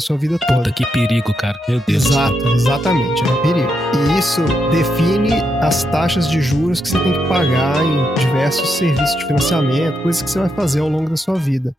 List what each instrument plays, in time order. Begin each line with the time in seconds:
0.42 clean electric guitar F5
0.83 clean electric guitar D#5
1.99 tine electric piano A#2 A#3, kick, closed hi-hat
2.03 fingered electric bass A#1, tine electric piano C#4 G#4, clean electric guitar C#5
2.09 tine electric piano A#4
2.46 clean electric guitar C#5
2.66 clean electric guitar C5
2.84 clean electric guitar A#4, closed hi-hat
3.25 horn section F3 C#4 G#4, clean electric guitar C5, snare, closed hi-hat
3.69 clean electric guitar A#4
4.06 clean electric guitar G#4, kick, closed hi-hat
4.44 tine electric piano A#2 A#3, kick, closed hi-hat
4.48 fingered electric bass A#1, tine electric piano C#4 G#4, clean electric guitar C5
4.54 tine electric piano C5
5.29 fingered electric bass C2, clean electric guitar F5, kick, closed hi-hat
5.71 fingered electric bass F1, snare, closed hi-hat
6.51 fingered electric bass G1, kick, closed hi-hat
6.89 horn section C#3 A#3 F#4, tine electric piano F#3 C#4, kick, closed hi-hat
6.94 fingered electric bass F#1, tine electric piano F4 G#4, clean electric guitar D#5
6.99 tine electric piano A4
7.05 tine electric piano A#4
7.36 clean electric guitar C#5
7.55 clean electric guitar C#5
7.74 clean electric guitar C5, closed hi-hat
8.16 clean electric guitar A#4, snare, closed hi-hat
8.59 clean electric guitar C#5
8.96 clean electric guitar F5, kick, closed hi-hat
9.34 tine electric piano A#2 F3, horn section F3 D#4 G#4, kick, closed hi-hat
9.38 tine electric piano C#4 D#4 G#4, clean electric guitar D#5
9.44 tine electric piano C5
10.19 fingered electric bass C2, closed hi-hat
10.60 fingered electric bass F1, closed hi-hat
11.41 fingered electric bass B1, snare, closed hi-hat
11.62 snare